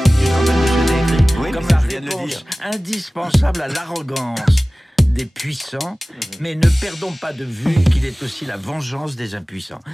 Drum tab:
CC |x---------------|----------------|----------------|----------------|
HH |x-x-x-x-x-x-x---|x-x-x-x-x-x-x---|x-x-x-x-x-x-x---|x-x-x-x-x-x-xx--|
T2 |----------------|----------------|----------------|----------------|
FT |----------------|----------------|----------------|----------------|
BD |o----------o----|o---------------|o----------o----|o---------------|

CC |x---------------|----------------|
HH |----------------|----------------|
T2 |----------o-----|----------------|
FT |-----------o----|----------------|
BD |o-----------o---|----------------|